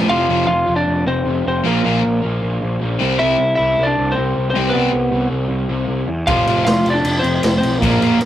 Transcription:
Already playing: C4
0.08 F1 F2 C3 F3 F4 F5
0.29 F1 F2 C3 F3
0.47 F1 F4 F5
0.66 F1 F2 C3 F3
0.76 D4 D5
0.87 F1
1.06 F1 C4 C5
1.25 F1 F2 C3 F3
1.46 F1 C4 C5
1.64 A#1 A#2 F3 A#3 A#4
1.84 A#1 A#2 F3 A#3
2.04 A#1
2.22 A#1 A#2 F3 A#3
2.42 A#1
2.62 A#1
2.80 A#1 A#2 F3 A#3
2.99 C2 C3 G3 C4
3.19 C2 C3 G3 C4 E4 E5
3.38 C2
3.55 C2 C3 E4 E5
3.61 G3 C4
3.78 C2
3.83 D4 D5
3.98 C2
4.12 C4 C5
4.16 C2 C3 G3 C4
4.37 C2
4.50 C4 C5
4.55 C2 C3 G3 C4
4.70 B3 B4
4.74 C2 C3 G3 C4
4.93 C2
5.11 C2 C3 G3
5.15 C4
5.30 C2
5.49 C2
5.69 C2 G3 C4
5.73 C3
5.87 C2
6.07 E2
6.26 F1 F2 C3 F3 F4 F5, kick, crash
6.46 F1 F2 C3 F3, crash
6.65 F1 F4 F5, snare, crash
6.84 F1 F2 C3 F3, crash
6.90 D4 D5
7.04 F1, crash
7.19 F1 C4 C5
7.24 crash
7.43 F1 F2 C3 F3, snare, crash
7.58 C4 C5
7.63 B1, crash
7.78 A#1 A#2 F3 A#3 A#4, kick
7.83 A#3, crash
8.01 A#1 A#2 F3 A#3, crash
8.20 A#1, snare, crash

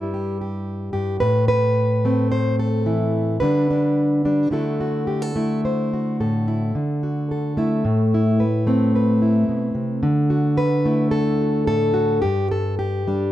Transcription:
Already playing: G2 G3 E4
0.14 G4
0.41 G4
0.93 G2 G4
1.20 A2 B4
1.48 B4
2.05 A3 C4
2.32 C5
2.59 A4
2.86 E3 E4
3.40 D3 G3 D4 B4
3.70 D4
4.25 G3 D4
4.51 D3 A3 E4 F#4 A4
4.81 F#4
5.07 G4
5.22 A4
5.36 A3 E4
5.65 C5
5.93 F#4
6.20 A2 A4
6.48 E4
6.75 D3
7.03 F#4
7.31 A4
7.57 A3 E4
7.85 A2
8.14 E4
8.40 B4
8.67 A3 C4
8.95 B4
9.22 E4
9.49 B2
9.75 C3
10.03 D3
10.30 F#4
10.57 B4
10.85 A3 E4
11.11 A4
11.41 F#4
11.67 A2 A4
11.94 F#4
12.22 G2 G4
12.51 A4
12.79 G4
13.07 G3 D4

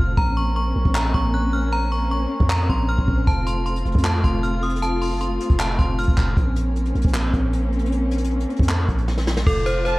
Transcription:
Already playing: A3 C4 F4 F6
0.00 F1
0.18 A#1 A#3 C#4 A#5, kick
0.37 C#6
0.56 C#6
0.76 A#1
0.85 A#1, kick
0.95 A#5, clap
1.14 A#1 C#6, kick
1.34 F#6
1.53 F6
1.73 A#5
1.92 C#6
2.11 C#6
2.40 F2, kick
2.50 A#5, clap
2.69 A#1 C6, kick
2.89 F6
2.98 A#1, kick
3.08 A#1, kick
3.27 F1 A3 F4 A5, kick, closed hi-hat
3.47 C6, closed hi-hat
3.66 C6, closed hi-hat
3.76 closed hi-hat
3.85 F1, closed hi-hat
3.92 F2, kick, closed hi-hat
3.98 closed hi-hat
4.05 A5, clap, closed hi-hat
4.24 F1 C6, kick, closed hi-hat
4.43 F6, closed hi-hat
4.63 D#6, closed hi-hat
4.69 closed hi-hat
4.76 closed hi-hat
4.82 A5, closed hi-hat
5.01 C6, open hi-hat
5.11 F#1
5.21 C6, closed hi-hat
5.40 closed hi-hat
5.50 F1, kick, closed hi-hat
5.60 A5, clap, closed hi-hat
5.79 F1 C6, kick, closed hi-hat
5.98 F#1 F6, closed hi-hat
6.03 closed hi-hat
6.08 F1, kick
6.13 closed hi-hat
6.18 F1, kick, clap, closed hi-hat
6.37 A#1 A#3 C4 C#4, kick, closed hi-hat
6.56 closed hi-hat
6.76 closed hi-hat
6.85 closed hi-hat
6.95 A#1, closed hi-hat
7.02 A#1, kick, closed hi-hat
7.08 closed hi-hat
7.14 clap, closed hi-hat
7.34 A#1, kick, closed hi-hat
7.53 closed hi-hat
7.73 closed hi-hat
7.79 closed hi-hat
7.85 closed hi-hat
7.92 closed hi-hat
8.11 closed hi-hat, open hi-hat
8.18 closed hi-hat
8.24 closed hi-hat
8.31 closed hi-hat
8.40 closed hi-hat
8.50 closed hi-hat
8.56 F2, kick, closed hi-hat
8.63 closed hi-hat
8.69 clap, closed hi-hat
8.89 A#1, kick, closed hi-hat
8.98 closed hi-hat
9.08 snare
9.18 snare
9.27 snare
9.37 snare
9.47 F1 A3 F4 A4, kick, crash, downlifter
9.66 C5, closed hi-hat
9.85 C5 A5, closed hi-hat

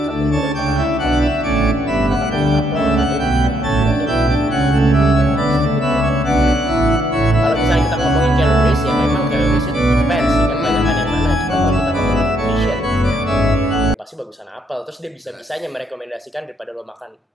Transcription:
0.09 D2 D3 A3
0.32 C#4 A5
0.54 C#2 C#3 D4 G5
0.77 E4
0.99 B1 B2 D4 F#5
1.21 E5
1.43 A1 A2 C#4 D5
1.87 G1 G2 B3 E5
2.10 F#5
2.31 D2 D3 G3 G5
2.75 C#2 C#3 A3 E5
2.98 F#5
3.19 B1 B2 B3 G5
3.63 A1 A2 C#4 A5
3.86 D4
4.07 B1 B2 E4 G5
4.29 D4
4.51 C#2 C#3 C#4 F#5
4.72 A3
4.93 G3 E5
5.15 C#4
5.37 D2 D3 B3 D5
5.59 A3
5.81 C#2 C#3 B3 E5
6.03 C#4
6.25 B1 B2 D4 F#5
6.68 A1 A2 E4
7.11 A1 A2 E4 C#5
7.33 E4 E5
7.54 B1 B2 D4 F#5
7.76 G#5
7.98 C#2 C#3 C#4 F#5
8.20 B3
8.42 A3 E5
8.86 D2 D3 B3 D5
9.08 C#4
9.30 A1 A2 D4 C#5
9.74 B1 B2 B3 D5
9.96 C#4
10.18 A1 A2 D4 E5
10.62 G#1 G#2 E4 F#5
10.84 G#5
11.06 E1 E2 D4 A5
11.28 G#5
11.50 F#1 F#2 C#4 F#5
11.72 E5
11.94 G#1 G#2 B3 D5
12.16 E5
12.37 A1 A2 A3 C#5
12.60 B4
12.82 F#1 F#2 B3 C#5
13.04 D5
13.26 G#1 G#2 C#4 E5
13.70 A1 A2 F#5

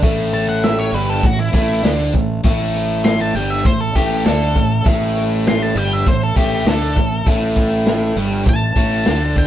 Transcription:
0.02 A1 A2 A3, kick, closed hi-hat
0.34 A5, closed hi-hat
0.49 F#5
0.63 E5, snare, closed hi-hat
0.79 C#5
0.92 G1 G2 G3 B4, closed hi-hat
1.09 A4
1.23 A1 A2 F#4, kick, closed hi-hat
1.40 E4
1.53 A1 A2 A3 E4, kick, closed hi-hat
1.83 D2 D3 D4, snare, closed hi-hat
2.13 A1 A2, kick, closed hi-hat
2.44 A1 A2 A3, kick, closed hi-hat
2.74 closed hi-hat
3.04 C6, snare, closed hi-hat
3.21 A5
3.34 G1 G2 G3 G5, closed hi-hat
3.50 E5
3.65 A1 A2 C5, kick, closed hi-hat
3.81 A4
3.95 A1 A2 A3 G4, kick, closed hi-hat
4.25 D2 D3 D4 A4, snare, closed hi-hat
4.56 A1 A2, kick, closed hi-hat
4.86 A1 A2 A3, kick, closed hi-hat
5.16 closed hi-hat
5.47 C6, snare, closed hi-hat
5.62 A5
5.75 G1 G2 G3 G5, closed hi-hat
5.93 E5
6.06 A1 A2 C5, kick, closed hi-hat
6.23 A4
6.36 A1 A2 A3 G4, kick, closed hi-hat
6.65 D2 D3 D4 A4, snare, closed hi-hat
6.96 A1 A2, kick, closed hi-hat
7.26 A1 A2 A3, kick, closed hi-hat
7.56 kick, closed hi-hat
7.86 snare, closed hi-hat
8.16 G1 G2 G3, closed hi-hat
8.46 A1 A2 A5, kick, closed hi-hat
8.75 A1 A2 A3, kick, closed hi-hat
9.05 D2 D3 D4, snare, closed hi-hat
9.36 G5, kick, closed hi-hat

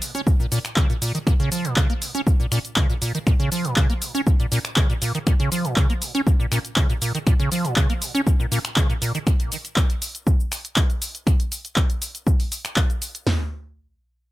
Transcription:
0.02 open hi-hat, cabasa
0.15 C#4, closed hi-hat, cabasa
0.27 kick, cabasa
0.40 A#2, cabasa
0.52 A#2, open hi-hat, cabasa
0.65 finger snap, closed hi-hat, cabasa
0.76 C#3, kick, clap, cabasa
0.90 A#2, closed hi-hat, cabasa
1.02 A#2, open hi-hat, cabasa
1.15 D#3, closed hi-hat, cabasa
1.27 A#2, finger snap, kick, cabasa
1.40 C#3, closed hi-hat, cabasa
1.52 F3, open hi-hat, cabasa
1.65 A#2, closed hi-hat, cabasa
1.76 C#3, kick, clap, cabasa
1.90 A#3, closed hi-hat, cabasa
2.02 open hi-hat, cabasa
2.15 C#4, closed hi-hat, cabasa
2.27 kick, cabasa
2.40 A#2, cabasa
2.52 A#2, finger snap, open hi-hat, cabasa
2.65 closed hi-hat, cabasa
2.76 C#3, kick, clap, cabasa
2.90 A#2, closed hi-hat, cabasa
3.02 A#2, open hi-hat, cabasa
3.15 D#3, closed hi-hat, cabasa
3.27 A#2, finger snap, kick, cabasa
3.40 C#3, closed hi-hat, cabasa
3.52 F3, open hi-hat, cabasa
3.65 A#2, closed hi-hat, cabasa
3.76 C#3, kick, clap, cabasa
3.90 A#3, closed hi-hat, cabasa
4.02 open hi-hat, cabasa
4.15 C#4, closed hi-hat, cabasa
4.27 kick, cabasa
4.40 A#2, closed hi-hat, cabasa
4.52 A#2, open hi-hat, cabasa
4.65 finger snap, closed hi-hat, cabasa
4.76 C#3, kick, clap, cabasa
4.90 A#2, closed hi-hat, cabasa
5.02 A#2, open hi-hat, cabasa
5.15 D#3, closed hi-hat, cabasa
5.27 A#2, finger snap, kick, cabasa
5.40 C#3, closed hi-hat, cabasa
5.52 F3, open hi-hat, cabasa
5.65 A#2, closed hi-hat, cabasa
5.76 C#3, kick, clap, cabasa
5.90 A#3, closed hi-hat, cabasa
6.02 open hi-hat, cabasa
6.15 C#4, closed hi-hat, cabasa
6.27 kick, cabasa
6.40 A#2, cabasa
6.52 A#2, finger snap, open hi-hat, cabasa
6.65 closed hi-hat, cabasa
6.76 C#3, kick, clap, cabasa
6.90 A#2, closed hi-hat, cabasa
7.02 A#2, open hi-hat, cabasa
7.15 D#3, closed hi-hat, cabasa
7.27 A#2, finger snap, kick, cabasa
7.40 C#3, closed hi-hat, cabasa
7.52 F3, open hi-hat, cabasa
7.65 A#2, closed hi-hat, cabasa
7.76 C#3, kick, clap, cabasa
7.90 A#3, closed hi-hat, cabasa
8.02 open hi-hat, cabasa
8.15 C#4, closed hi-hat, cabasa
8.27 kick, cabasa
8.40 A#2, cabasa
8.52 A#2, open hi-hat, cabasa
8.65 finger snap, closed hi-hat, cabasa
8.76 C#3, kick, clap, cabasa
8.90 A#2, closed hi-hat, cabasa
9.02 A#2, open hi-hat, cabasa
9.15 D#3, closed hi-hat, cabasa
9.27 finger snap, kick, cabasa
9.40 closed hi-hat, cabasa
9.52 open hi-hat, cabasa
9.65 closed hi-hat, cabasa
9.76 kick, clap, cabasa
9.90 closed hi-hat, cabasa
10.02 open hi-hat, cabasa
10.15 closed hi-hat, cabasa
10.27 kick, cabasa
10.40 cabasa
10.52 finger snap, open hi-hat, cabasa
10.65 closed hi-hat, cabasa
10.76 kick, clap, cabasa
10.90 closed hi-hat, cabasa
11.02 open hi-hat, cabasa
11.15 closed hi-hat, cabasa
11.27 finger snap, kick, cabasa
11.40 closed hi-hat, cabasa
11.52 open hi-hat, cabasa
11.65 closed hi-hat, cabasa
11.76 kick, clap, cabasa
11.90 closed hi-hat, cabasa
12.02 open hi-hat, cabasa
12.15 closed hi-hat, cabasa
12.27 kick, cabasa
12.40 open hi-hat, cabasa
12.52 open hi-hat, cabasa
12.65 finger snap, closed hi-hat, cabasa
12.76 kick, clap, cabasa
12.90 closed hi-hat, cabasa
13.02 open hi-hat, cabasa
13.15 closed hi-hat, cabasa
13.27 snare, floor tom, open hi-hat

